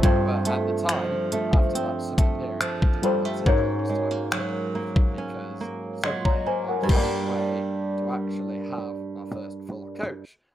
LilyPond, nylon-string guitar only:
\new Staff \with { instrumentName = "Nylon-string guitar" } { \time 4/4 \key g \phrygian \tempo 4 = 70 <g, c'>8 a8 f8 a8 c'8 a8 f8 g16 a16 | <aes, des'>8 aes16 bes16 ges8 bes8 des'8 bes8 ges8 bes8 | <g, g bes d'>1 | }